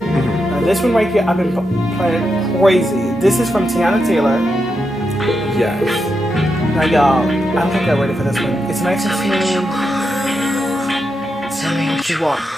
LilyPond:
<<
  \new Staff \with { instrumentName = "Violin section" } { \time 3/4 \key bes \minor \tempo 4 = 110 f'2~ f'8 r8 | f'4 ees'8 des'4. | f'4 f'8 ees'8 f'8 ges'8 | aes'2 aes'4 |
ges'8 ees'4. f'8 r8 | des'2.~ | des'2. | }
  \new Staff \with { instrumentName = "Ambient pad" } { \time 3/4 \key bes \minor <ges bes f''>2. | r2. | r2. | r2. |
r2. | r2. | r2. | }
  \new Staff \with { instrumentName = "Cello" } { \clef bass \time 3/4 \key bes \minor ges2~ ges8 r8 | aes2 bes8 bes8~ | bes2. | aes2 f4 |
ges4 aes8 ges8 f8 r8 | aes2.~ | aes2. | }
  \new Staff \with { instrumentName = "Felt piano" } { \clef bass \time 3/4 \key bes \minor ees,8 ges8 bes'8 f''8 ges8 bes'8 | bes,,8 f,8 <aes f' des''>8 aes8 <aes f' des''>8 f,8 | c,8 c8 <bes f' c''>8 bes8 <bes f' c''>8 c8 | des,8 aes,8 <aes f' bes'>8 aes8 <aes f' bes'>8 aes,8 |
ees,8 bes,8 <ges f' bes'>8 ges8 <ges f' bes'>8 bes,8 | <bes,, bes, aes f' des'' f''>2.~ | <bes,, bes, aes f' des'' f''>2. | }
>>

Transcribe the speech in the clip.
Mm-hmm. Now this one right here, I've been p- playing crazy. This is from Teyana Taylor. Yes. Now y'all, I don't think I waited for this one. It's nice and smooth. Tell me what you want.